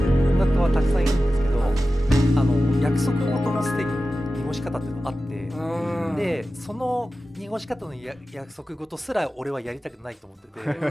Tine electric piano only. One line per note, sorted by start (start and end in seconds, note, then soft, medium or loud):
0.00 2.09 F3 soft
0.00 2.11 A#3 soft
0.00 2.11 D#4 soft
0.00 2.11 G#4 soft
0.00 0.07 A#4 medium
0.00 2.12 C5 medium
0.00 2.12 C#5 medium
0.04 2.09 C4 soft
0.04 2.10 F4 soft
0.04 2.11 A#4 soft
2.09 5.15 A#2 soft
2.09 5.16 F3 soft
2.09 5.17 C4 soft
2.09 5.17 C#4 soft
2.09 5.18 D#4 soft
2.09 5.18 G#4 medium
3.21 6.23 C5 soft
3.28 6.30 D#5 soft
3.36 6.38 G#5 soft
3.46 6.48 C6 soft
3.55 6.57 D#6 soft
3.66 6.68 G#6 soft